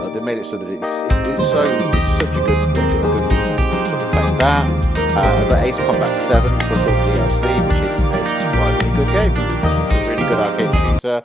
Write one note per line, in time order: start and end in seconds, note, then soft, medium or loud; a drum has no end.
0.00 0.82 A#3 medium
0.00 0.82 D#4 medium
0.00 0.83 G4 medium
0.00 1.12 D5 medium
0.82 1.07 A#3 medium
0.82 1.07 D#4 medium
0.82 1.07 G4 medium
0.82 1.08 D#5 loud
1.09 1.20 G#1 loud
1.09 1.48 G#3 medium
1.09 5.46 G#3 medium
1.09 5.46 C4 medium
1.09 1.35 C4 medium
1.09 1.49 D#4 medium
1.09 1.49 G4 medium
1.09 1.49 C5 medium
1.09 3.28 G5 loud
1.09 10.99 D6 medium
1.09 kick loud
1.09 open hi-hat medium
1.09 cabasa medium
1.24 open hi-hat soft
1.24 cabasa soft
1.37 1.93 C5 loud
1.37 mid tom medium
1.37 high bongo soft
1.37 low conga medium
1.51 1.66 G#3 medium
1.51 1.66 D#4 medium
1.51 1.67 G4 medium
1.51 1.67 C5 medium
1.51 high conga medium
1.51 cabasa medium
1.65 1.90 D#4 medium
1.65 open hi-hat medium
1.65 cabasa medium
1.79 mid tom medium
1.79 open hi-hat soft
1.79 high bongo medium
1.79 cabasa soft
1.93 2.41 D#2 loud
1.93 2.19 G4 loud
1.93 2.35 D#5 loud
1.93 kick loud
1.93 high conga medium
2.07 kick loud
2.07 open hi-hat soft
2.07 cabasa medium
2.20 finger snap medium
2.20 mid tom medium
2.20 open hi-hat medium
2.20 cabasa medium
2.35 2.73 C5 loud
2.35 open hi-hat soft
2.35 high bongo medium
2.35 high conga medium
2.35 cabasa soft
2.48 3.23 D#2 medium
2.48 2.63 G#4 medium
2.62 mid tom medium
2.62 cabasa medium
2.75 3.00 C4 medium
2.75 3.04 A#4 medium
2.75 open hi-hat medium
2.75 high bongo medium
2.75 high conga medium
2.75 cabasa medium
2.89 kick medium
2.89 open hi-hat soft
2.89 cabasa soft
3.03 3.27 G#3 medium
3.03 3.27 D#4 medium
3.03 3.28 G4 medium
3.03 3.82 G#4 medium
3.03 3.28 C5 medium
3.03 mid tom medium
3.17 high conga medium
3.17 cabasa medium
3.30 3.40 G#1 medium
3.30 3.69 G#3 medium
3.30 3.55 D#4 loud
3.30 3.69 D#4 medium
3.30 9.87 F4 medium
3.30 3.70 C5 medium
3.30 3.69 G5 medium
3.30 kick loud
3.30 open hi-hat medium
3.30 high bongo medium
3.30 cabasa medium
3.44 mid tom medium
3.44 open hi-hat soft
3.44 cabasa soft
3.58 3.84 G4 loud
3.58 kick loud
3.58 low conga medium
3.72 4.92 G#3 medium
3.72 4.93 D#4 medium
3.72 4.93 C5 medium
3.72 4.93 G5 medium
3.72 high bongo medium
3.72 high conga loud
3.72 cabasa medium
3.85 mid tom medium
3.85 open hi-hat medium
3.85 cabasa medium
4.00 open hi-hat soft
4.00 cabasa soft
4.13 4.32 D#2 loud
4.13 4.28 G#4 medium
4.27 mid tom medium
4.27 open hi-hat soft
4.27 high bongo medium
4.27 cabasa medium
4.40 5.16 D#2 medium
4.40 4.65 C4 medium
4.40 finger snap medium
4.40 open hi-hat medium
4.40 cabasa medium
4.54 open hi-hat soft
4.54 high conga loud
4.54 cabasa soft
4.68 mid tom medium
4.68 high bongo medium
4.82 kick loud
4.82 cabasa medium
4.95 5.20 D#4 medium
4.95 5.25 A#4 loud
4.95 open hi-hat medium
4.95 high conga medium
4.95 cabasa medium
5.09 mid tom medium
5.09 open hi-hat soft
5.09 cabasa soft
5.22 5.42 G#1 loud
5.22 5.47 G#3 medium
5.22 5.47 D#4 medium
5.22 5.49 G4 loud
5.22 5.48 G4 medium
5.22 5.78 C5 loud
5.22 5.48 D#5 loud
5.22 high bongo soft
5.37 high conga loud
5.37 cabasa medium
5.50 5.60 D#2 loud
5.50 9.87 D#3 medium
5.50 5.89 A#3 medium
5.50 9.87 A#3 medium
5.50 5.89 D#4 medium
5.50 5.89 G4 medium
5.50 10.99 G4 medium
5.50 9.87 A#4 medium
5.50 5.90 D5 medium
5.50 kick loud
5.50 mid tom medium
5.50 open hi-hat medium
5.50 cabasa medium
5.65 open hi-hat soft
5.65 high bongo medium
5.65 cabasa soft
5.78 5.94 A#4 medium
5.78 6.30 C5 loud
5.78 low conga medium
5.92 6.07 A#3 medium
5.92 6.07 D#4 medium
5.92 6.07 G4 medium
5.92 6.08 D5 medium
5.92 mid tom medium
5.92 high conga loud
5.92 cabasa medium
6.06 6.31 D4 medium
6.06 open hi-hat medium
6.06 cabasa medium
6.20 open hi-hat soft
6.20 high bongo soft
6.20 cabasa soft
6.33 6.81 A#1 loud
6.33 6.73 D#5 loud
6.33 kick loud
6.33 mid tom medium
6.33 high conga medium
6.47 kick loud
6.47 open hi-hat soft
6.47 cabasa medium
6.60 6.85 D#4 loud
6.60 finger snap medium
6.60 open hi-hat medium
6.60 high bongo medium
6.60 cabasa medium
6.75 7.13 C5 loud
6.75 mid tom medium
6.75 open hi-hat soft
6.75 high conga loud
6.75 cabasa soft
6.88 7.64 A#1 medium
6.88 7.14 G4 loud
7.03 cabasa medium
7.15 7.44 A#4 loud
7.15 mid tom medium
7.15 open hi-hat medium
7.15 high bongo soft
7.15 high conga medium
7.15 cabasa medium
7.30 kick medium
7.30 open hi-hat soft
7.30 cabasa soft
7.42 7.67 A#3 medium
7.42 7.67 D#4 medium
7.42 7.68 G4 medium
7.42 8.23 G4 medium
7.42 7.59 A#4 medium
7.42 7.68 D5 medium
7.57 mid tom medium
7.57 high bongo medium
7.57 high conga loud
7.57 cabasa medium
7.69 7.80 D#2 loud
7.69 8.09 D#3 medium
7.69 8.08 A#3 medium
7.69 7.95 D4 medium
7.69 8.09 G4 medium
7.69 8.09 D5 medium
7.69 kick loud
7.69 open hi-hat medium
7.69 cabasa medium
7.85 open hi-hat soft
7.85 cabasa soft
7.98 kick loud
7.98 mid tom medium
7.98 low conga medium
8.11 9.32 D#3 medium
8.11 9.32 A#3 medium
8.11 9.33 G4 medium
8.11 9.33 D5 medium
8.11 high bongo medium
8.11 high conga medium
8.11 cabasa medium
8.26 8.51 D#4 loud
8.26 open hi-hat medium
8.26 cabasa medium
8.40 mid tom medium
8.40 open hi-hat soft
8.40 cabasa soft
8.53 8.72 A#1 loud
8.53 8.80 G4 loud
8.53 high bongo medium
8.67 open hi-hat soft
8.67 cabasa medium
8.80 9.56 A#1 loud
8.80 finger snap medium
8.80 mid tom medium
8.80 open hi-hat medium
8.80 cabasa medium
8.94 open hi-hat soft
8.94 high conga loud
8.94 cabasa soft
9.08 9.24 A#4 medium
9.08 high bongo medium
9.22 kick loud
9.22 mid tom medium
9.22 cabasa medium
9.35 9.61 D4 medium
9.35 9.65 D5 medium
9.35 open hi-hat medium
9.35 high conga medium
9.35 cabasa medium
9.49 open hi-hat soft
9.49 high bongo medium
9.49 cabasa soft
9.63 9.82 D#2 loud
9.63 9.87 A#3 loud
9.63 9.88 D#4 medium
9.63 9.88 G4 medium
9.63 9.88 D#5 loud
9.63 10.16 D#5 loud
9.63 mid tom medium
9.77 high conga medium
9.77 cabasa medium
9.90 10.00 G#1 loud
9.90 10.29 G#3 medium
9.90 10.99 G#3 medium
9.90 10.99 C4 medium
9.90 10.29 D#4 medium
9.90 10.16 D#4 loud
9.90 10.29 G4 medium
9.90 10.29 C5 medium
9.90 kick loud
9.90 open hi-hat medium
9.90 cabasa medium
10.04 open hi-hat soft
10.04 cabasa soft
10.17 10.44 G4 loud
10.17 10.75 F5 loud
10.17 mid tom medium
10.17 high bongo soft
10.17 low conga medium
10.32 10.47 G#3 medium
10.32 10.47 D#4 medium
10.32 10.47 G4 medium
10.32 10.47 C5 medium
10.32 high conga medium
10.32 cabasa medium
10.45 open hi-hat medium
10.45 cabasa medium
10.59 mid tom medium
10.59 open hi-hat soft
10.59 high bongo medium
10.59 cabasa soft
10.73 10.99 D#2 loud
10.73 10.89 G#4 medium
10.73 10.99 D#5 loud
10.73 kick loud
10.73 high conga medium
10.87 kick loud
10.87 open hi-hat soft
10.87 cabasa medium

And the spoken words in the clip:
Like, they've made it so that it's it's it's so it's such a good a, good- a good remake. So I've been playing that. Uh, I've got Ace Combat Seven plus all the DLC, which is a surprisingly good game. hmm It's a really good arcade shooter.